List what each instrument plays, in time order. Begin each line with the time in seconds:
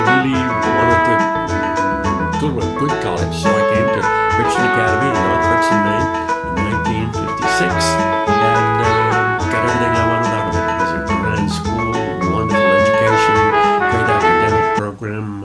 0.05 sitar C#4, trumpet F#4, clean electric guitar A4, high conga, low agogo, shekere
0.21 fingered electric bass A1, clean electric guitar G#4
0.34 sitar B3, trumpet E4, steel-string acoustic guitar E4 A4, clean electric guitar A4, shekere
0.48 fingered electric bass F#1, clean electric guitar C#5, shekere
0.62 fingered electric bass E1, steel-string acoustic guitar A3 B3 E4 A4, clean electric guitar F#4, muted conga, low agogo, shekere
0.78 fingered electric bass E1
0.90 steel-string acoustic guitar E4 A4, clean electric guitar G#4, shekere
0.94 steel-string acoustic guitar B3
1.19 high conga, low agogo, shekere
1.35 fingered electric bass A1, clean electric guitar A4
1.48 fingered electric bass E1, sitar B3, steel-string acoustic guitar B3 E4 A4, trumpet E4, muted conga, shekere
1.63 low agogo
1.76 clean electric guitar B4, muted conga, shekere
1.91 fingered electric bass C#2
2.04 steel-string acoustic guitar B3 E4 A4, clean electric guitar C#5, muted conga, high conga, low agogo, shekere
2.19 fingered electric bass E2, clean electric guitar B4
2.32 clean electric guitar A4, high conga, low agogo, shekere
2.60 fingered electric bass G#1, steel-string acoustic guitar B3 E4 A4, clean electric guitar A4, shekere
2.76 clean electric guitar C#5
2.88 fingered electric bass A1, steel-string acoustic guitar C#4 E4 A4, clean electric guitar F#4, muted conga, low agogo, shekere
3.16 fingered electric bass E2, steel-string acoustic guitar E4 A4, clean electric guitar G#4, shekere
3.44 fingered electric bass F#1, sitar A4, trumpet C#5, high conga, low agogo, shekere
3.61 clean electric guitar A4
3.73 fingered electric bass A2, steel-string acoustic guitar E4 A4, muted conga, high conga, shekere
3.88 fingered electric bass A1, low agogo
4.01 sitar E4, trumpet A4, clean electric guitar B4, muted conga, shekere
4.29 steel-string acoustic guitar E4 A4, muted clean electric guitar stroke, muted conga, low agogo, shekere
4.42 sitar E4, trumpet G#4, clean electric guitar B4
4.55 sitar C#4, trumpet F#4, high conga, shekere
4.59 clean electric guitar A4, low agogo
4.73 fingered electric bass A1, clean electric guitar G#4
4.87 steel-string acoustic guitar E4, clean electric guitar A4, shekere
5.01 fingered electric bass F#1, clean electric guitar C#5, shekere
5.11 fingered electric bass E1, sitar B3, trumpet E4, clean electric guitar F#4, muted conga, shekere
5.15 steel-string acoustic guitar B3 E4 A4, low agogo
5.28 fingered electric bass E1
5.42 steel-string acoustic guitar E4 A4, clean electric guitar G#4, shekere
5.57 shekere
5.71 high conga, low agogo, shekere
5.86 fingered electric bass A1, clean electric guitar A4
5.99 fingered electric bass E1, steel-string acoustic guitar E4 A4, shekere
6.14 low agogo, shekere
6.29 clean electric guitar B4, muted conga, shekere
6.43 fingered electric bass C#2
6.56 steel-string acoustic guitar E4 A4, clean electric guitar C#5, muted conga, high conga, low agogo, shekere
6.71 fingered electric bass E2, clean electric guitar B4, shekere
6.85 clean electric guitar A4, high conga, low agogo, shekere
7.00 clean electric guitar G#4
7.12 fingered electric bass G#1, steel-string acoustic guitar E4 A4, clean electric guitar A4, shekere
7.27 clean electric guitar C#5, shekere
7.41 fingered electric bass A1, steel-string acoustic guitar E4 A4, clean electric guitar F#4, trumpet F#4, muted steel-string acoustic guitar stroke, muted conga, low agogo, shekere
7.45 sitar C#4
7.69 fingered electric bass E2, trumpet E4, steel-string acoustic guitar E4 A4, clean electric guitar G#4, shekere
7.75 sitar C#4
7.98 fingered electric bass F#1, high conga, low agogo, shekere
8.12 clean electric guitar A4
8.26 fingered electric bass A2, steel-string acoustic guitar E4 A4, sitar E4, trumpet G#4, muted conga, high conga, shekere
8.41 fingered electric bass A1, low agogo
8.54 clean electric guitar B4, muted conga, shekere
8.83 steel-string acoustic guitar E4 A4, sitar F#4, trumpet A4, clean electric guitar C#5, muted conga, low agogo, shekere
8.98 clean electric guitar B4
9.11 trumpet F#4, clean electric guitar A4, high conga, low agogo, shekere
9.15 sitar C#4
9.25 fingered electric bass A1, clean electric guitar G#4
9.39 trumpet E4, steel-string acoustic guitar E4 A4, clean electric guitar A4, shekere
9.43 sitar B3
9.53 fingered electric bass F1, clean electric guitar C#5, shekere
9.67 fingered electric bass E1, steel-string acoustic guitar B3 E4 A4, clean electric guitar F#4, muted conga, low agogo, shekere
9.83 fingered electric bass E1
9.94 clean electric guitar G#4, shekere
9.98 steel-string acoustic guitar E4
10.23 high conga, low agogo, shekere
10.38 fingered electric bass A1, clean electric guitar A4
10.52 fingered electric bass E1, sitar B3, trumpet E4, steel-string acoustic guitar E4 A4, muted conga, shekere
10.68 low agogo
10.79 clean electric guitar B4, muted conga, shekere
10.96 fingered electric bass C#2
11.07 steel-string acoustic guitar A4, clean electric guitar C#5, muted conga, high conga, low agogo, shekere
11.12 steel-string acoustic guitar E4
11.23 fingered electric bass E2, clean electric guitar B4
11.36 high conga, low agogo, shekere
11.51 clean electric guitar G#4
11.64 fingered electric bass C#2, steel-string acoustic guitar E4 A4, clean electric guitar A4, shekere
11.79 clean electric guitar C#5, shekere
11.92 fingered electric bass A1, steel-string acoustic guitar C#4 E4 A4, clean electric guitar F#4, muted conga, low agogo, shekere
12.21 fingered electric bass E2, steel-string acoustic guitar A4, clean electric guitar C#5, shekere
12.26 steel-string acoustic guitar E4
12.49 fingered electric bass F#1, trumpet C#5, high conga, low agogo, shekere
12.54 sitar A4
12.65 clean electric guitar A4
12.77 fingered electric bass A2, steel-string acoustic guitar E4 A4, muted conga, high conga, shekere
12.93 fingered electric bass A1, low agogo
13.07 trumpet A4, clean electric guitar B4, muted conga, shekere
13.12 sitar E4
13.35 steel-string acoustic guitar E4 A4, clean electric guitar C#5, muted conga, low agogo, shekere
13.49 trumpet G#4, clean electric guitar B4
13.54 sitar E4
13.63 clean electric guitar A4, high conga, low agogo, shekere
13.78 fingered electric bass A1, trumpet F#4, clean electric guitar G#4
13.84 sitar D4
13.90 steel-string acoustic guitar E4 A4, clean electric guitar A4, shekere
14.05 fingered electric bass F1, trumpet G#4, clean electric guitar C#5, shekere
14.12 sitar E4
14.20 fingered electric bass E1, steel-string acoustic guitar B3 E4 A4, clean electric guitar F#4, trumpet A4, muted conga, low agogo, shekere
14.25 sitar E4
14.35 fingered electric bass E1
14.47 steel-string acoustic guitar E4 A4, clean electric guitar G#4, trumpet A4, low conga, shekere
14.52 sitar E4
14.63 shekere
14.76 shekere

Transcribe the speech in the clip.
really wanted to um, go to a good college, so I came to Bridgton Academy in North Bridgton, Maine in 1956 and uh, got everything I wanted out of it. It was a grand school, wonderful education, great academic program,